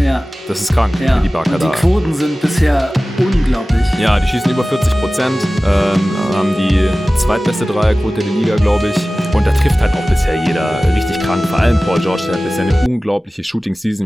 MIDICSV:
0, 0, Header, 1, 6, 480
1, 0, Start_track
1, 0, Key_signature, 5, "minor"
1, 0, Tempo, 750000
1, 449, Time_signature, 4, 2, 24, 8
1, 8230, End_track
2, 0, Start_track
2, 0, Title_t, "Harmonica"
2, 0, Program_c, 0, 22
2, 2373, Note_on_c, 0, 78, 102
2, 2852, Note_on_c, 0, 75, 102
2, 2861, Note_off_c, 0, 78, 0
2, 3323, Note_off_c, 0, 75, 0
2, 3327, Note_on_c, 0, 73, 97
2, 4022, Note_off_c, 0, 73, 0
2, 4048, Note_on_c, 0, 75, 84
2, 4272, Note_off_c, 0, 75, 0
2, 4293, Note_on_c, 0, 75, 88
2, 4514, Note_off_c, 0, 75, 0
2, 4531, Note_on_c, 0, 71, 85
2, 4984, Note_off_c, 0, 71, 0
2, 5509, Note_on_c, 0, 75, 110
2, 5984, Note_on_c, 0, 80, 103
2, 5994, Note_off_c, 0, 75, 0
2, 6225, Note_on_c, 0, 78, 104
2, 6234, Note_off_c, 0, 80, 0
2, 6697, Note_off_c, 0, 78, 0
2, 6705, Note_on_c, 0, 78, 107
2, 7186, Note_on_c, 0, 76, 112
2, 7195, Note_off_c, 0, 78, 0
2, 7904, Note_on_c, 0, 80, 102
2, 7914, Note_off_c, 0, 76, 0
2, 8133, Note_off_c, 0, 80, 0
2, 8137, Note_on_c, 0, 78, 101
2, 8230, Note_off_c, 0, 78, 0
2, 8230, End_track
3, 0, Start_track
3, 0, Title_t, "Synth texture"
3, 0, Program_c, 1, 99
3, 0, Note_on_c, 1, 66, 86
3, 2364, Note_on_c, 1, 68, 84
3, 2377, Note_off_c, 1, 66, 0
3, 8230, Note_off_c, 1, 68, 0
3, 8230, End_track
4, 0, Start_track
4, 0, Title_t, "Analog synth pad"
4, 0, Program_c, 2, 89
4, 2365, Note_on_c, 2, 66, 68
4, 2365, Note_on_c, 2, 71, 90
4, 2366, Note_on_c, 2, 56, 83
4, 6181, Note_off_c, 2, 66, 0
4, 6182, Note_off_c, 2, 56, 0
4, 6209, Note_on_c, 2, 64, 75
4, 6210, Note_on_c, 2, 54, 76
4, 8230, Note_off_c, 2, 54, 0
4, 8230, Note_off_c, 2, 64, 0
4, 8230, Note_off_c, 2, 71, 0
4, 8230, End_track
5, 0, Start_track
5, 0, Title_t, "Analog synth bass"
5, 0, Program_c, 3, 38
5, 687, Note_on_c, 3, 27, 76
5, 814, Note_off_c, 3, 27, 0
5, 2130, Note_on_c, 3, 27, 97
5, 2256, Note_off_c, 3, 27, 0
5, 2366, Note_on_c, 3, 32, 91
5, 2493, Note_off_c, 3, 32, 0
5, 2608, Note_on_c, 3, 27, 85
5, 2734, Note_off_c, 3, 27, 0
5, 3568, Note_on_c, 3, 39, 92
5, 3695, Note_off_c, 3, 39, 0
5, 4530, Note_on_c, 3, 27, 75
5, 4655, Note_off_c, 3, 27, 0
5, 5968, Note_on_c, 3, 37, 79
5, 6185, Note_off_c, 3, 37, 0
5, 6208, Note_on_c, 3, 32, 104
5, 6334, Note_off_c, 3, 32, 0
5, 6449, Note_on_c, 3, 27, 82
5, 6575, Note_off_c, 3, 27, 0
5, 7409, Note_on_c, 3, 39, 92
5, 7535, Note_off_c, 3, 39, 0
5, 8230, End_track
6, 0, Start_track
6, 0, Title_t, "Drums"
6, 208, Note_on_c, 9, 51, 67
6, 272, Note_off_c, 9, 51, 0
6, 448, Note_on_c, 9, 36, 106
6, 451, Note_on_c, 9, 51, 83
6, 512, Note_off_c, 9, 36, 0
6, 515, Note_off_c, 9, 51, 0
6, 599, Note_on_c, 9, 38, 46
6, 663, Note_off_c, 9, 38, 0
6, 687, Note_on_c, 9, 36, 87
6, 690, Note_on_c, 9, 51, 62
6, 751, Note_off_c, 9, 36, 0
6, 754, Note_off_c, 9, 51, 0
6, 928, Note_on_c, 9, 51, 80
6, 934, Note_on_c, 9, 38, 97
6, 992, Note_off_c, 9, 51, 0
6, 998, Note_off_c, 9, 38, 0
6, 1168, Note_on_c, 9, 36, 83
6, 1170, Note_on_c, 9, 51, 66
6, 1232, Note_off_c, 9, 36, 0
6, 1234, Note_off_c, 9, 51, 0
6, 1409, Note_on_c, 9, 51, 82
6, 1473, Note_off_c, 9, 51, 0
6, 1560, Note_on_c, 9, 38, 39
6, 1624, Note_off_c, 9, 38, 0
6, 1648, Note_on_c, 9, 36, 86
6, 1650, Note_on_c, 9, 51, 65
6, 1712, Note_off_c, 9, 36, 0
6, 1714, Note_off_c, 9, 51, 0
6, 1791, Note_on_c, 9, 51, 38
6, 1855, Note_off_c, 9, 51, 0
6, 1886, Note_on_c, 9, 51, 89
6, 1893, Note_on_c, 9, 38, 113
6, 1950, Note_off_c, 9, 51, 0
6, 1957, Note_off_c, 9, 38, 0
6, 2036, Note_on_c, 9, 38, 52
6, 2100, Note_off_c, 9, 38, 0
6, 2127, Note_on_c, 9, 51, 62
6, 2191, Note_off_c, 9, 51, 0
6, 2268, Note_on_c, 9, 51, 44
6, 2332, Note_off_c, 9, 51, 0
6, 2362, Note_on_c, 9, 51, 88
6, 2366, Note_on_c, 9, 36, 102
6, 2426, Note_off_c, 9, 51, 0
6, 2430, Note_off_c, 9, 36, 0
6, 2515, Note_on_c, 9, 38, 52
6, 2579, Note_off_c, 9, 38, 0
6, 2605, Note_on_c, 9, 51, 67
6, 2607, Note_on_c, 9, 36, 88
6, 2669, Note_off_c, 9, 51, 0
6, 2671, Note_off_c, 9, 36, 0
6, 2845, Note_on_c, 9, 51, 77
6, 2851, Note_on_c, 9, 38, 100
6, 2909, Note_off_c, 9, 51, 0
6, 2915, Note_off_c, 9, 38, 0
6, 3084, Note_on_c, 9, 51, 63
6, 3086, Note_on_c, 9, 36, 81
6, 3148, Note_off_c, 9, 51, 0
6, 3150, Note_off_c, 9, 36, 0
6, 3326, Note_on_c, 9, 51, 83
6, 3390, Note_off_c, 9, 51, 0
6, 3477, Note_on_c, 9, 38, 47
6, 3541, Note_off_c, 9, 38, 0
6, 3567, Note_on_c, 9, 51, 68
6, 3568, Note_on_c, 9, 36, 95
6, 3631, Note_off_c, 9, 51, 0
6, 3632, Note_off_c, 9, 36, 0
6, 3715, Note_on_c, 9, 38, 48
6, 3779, Note_off_c, 9, 38, 0
6, 3806, Note_on_c, 9, 51, 89
6, 3812, Note_on_c, 9, 38, 113
6, 3870, Note_off_c, 9, 51, 0
6, 3876, Note_off_c, 9, 38, 0
6, 4046, Note_on_c, 9, 51, 67
6, 4110, Note_off_c, 9, 51, 0
6, 4285, Note_on_c, 9, 51, 85
6, 4288, Note_on_c, 9, 36, 111
6, 4349, Note_off_c, 9, 51, 0
6, 4352, Note_off_c, 9, 36, 0
6, 4436, Note_on_c, 9, 38, 46
6, 4500, Note_off_c, 9, 38, 0
6, 4527, Note_on_c, 9, 51, 64
6, 4528, Note_on_c, 9, 36, 88
6, 4591, Note_off_c, 9, 51, 0
6, 4592, Note_off_c, 9, 36, 0
6, 4767, Note_on_c, 9, 51, 78
6, 4773, Note_on_c, 9, 38, 107
6, 4831, Note_off_c, 9, 51, 0
6, 4837, Note_off_c, 9, 38, 0
6, 5007, Note_on_c, 9, 51, 64
6, 5008, Note_on_c, 9, 36, 89
6, 5071, Note_off_c, 9, 51, 0
6, 5072, Note_off_c, 9, 36, 0
6, 5251, Note_on_c, 9, 51, 80
6, 5315, Note_off_c, 9, 51, 0
6, 5400, Note_on_c, 9, 38, 37
6, 5464, Note_off_c, 9, 38, 0
6, 5489, Note_on_c, 9, 36, 90
6, 5490, Note_on_c, 9, 51, 65
6, 5553, Note_off_c, 9, 36, 0
6, 5554, Note_off_c, 9, 51, 0
6, 5634, Note_on_c, 9, 51, 42
6, 5698, Note_off_c, 9, 51, 0
6, 5730, Note_on_c, 9, 51, 83
6, 5737, Note_on_c, 9, 38, 119
6, 5794, Note_off_c, 9, 51, 0
6, 5801, Note_off_c, 9, 38, 0
6, 5877, Note_on_c, 9, 38, 55
6, 5941, Note_off_c, 9, 38, 0
6, 5967, Note_on_c, 9, 51, 66
6, 6031, Note_off_c, 9, 51, 0
6, 6111, Note_on_c, 9, 51, 45
6, 6175, Note_off_c, 9, 51, 0
6, 6207, Note_on_c, 9, 51, 90
6, 6209, Note_on_c, 9, 36, 114
6, 6271, Note_off_c, 9, 51, 0
6, 6273, Note_off_c, 9, 36, 0
6, 6359, Note_on_c, 9, 38, 50
6, 6423, Note_off_c, 9, 38, 0
6, 6448, Note_on_c, 9, 51, 61
6, 6449, Note_on_c, 9, 36, 88
6, 6512, Note_off_c, 9, 51, 0
6, 6513, Note_off_c, 9, 36, 0
6, 6691, Note_on_c, 9, 51, 86
6, 6698, Note_on_c, 9, 38, 104
6, 6755, Note_off_c, 9, 51, 0
6, 6762, Note_off_c, 9, 38, 0
6, 6929, Note_on_c, 9, 36, 89
6, 6932, Note_on_c, 9, 51, 61
6, 6993, Note_off_c, 9, 36, 0
6, 6996, Note_off_c, 9, 51, 0
6, 7169, Note_on_c, 9, 51, 84
6, 7233, Note_off_c, 9, 51, 0
6, 7320, Note_on_c, 9, 38, 47
6, 7384, Note_off_c, 9, 38, 0
6, 7409, Note_on_c, 9, 36, 92
6, 7413, Note_on_c, 9, 51, 67
6, 7473, Note_off_c, 9, 36, 0
6, 7477, Note_off_c, 9, 51, 0
6, 7562, Note_on_c, 9, 38, 50
6, 7626, Note_off_c, 9, 38, 0
6, 7653, Note_on_c, 9, 51, 90
6, 7660, Note_on_c, 9, 38, 117
6, 7717, Note_off_c, 9, 51, 0
6, 7724, Note_off_c, 9, 38, 0
6, 7893, Note_on_c, 9, 51, 68
6, 7957, Note_off_c, 9, 51, 0
6, 8129, Note_on_c, 9, 36, 110
6, 8131, Note_on_c, 9, 51, 88
6, 8193, Note_off_c, 9, 36, 0
6, 8195, Note_off_c, 9, 51, 0
6, 8230, End_track
0, 0, End_of_file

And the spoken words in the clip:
Ja. Das ist krank, ja. die Barker und die Quoten sind bisher unglaublich. Ja, die schießen über 40 Prozent, ähm, haben die zweitbeste Dreierquote der Liga, glaube ich. Und da trifft halt auch bisher jeder richtig krank. Vor allem Paul George, der hat bisher eine unglaubliche Shooting-Season.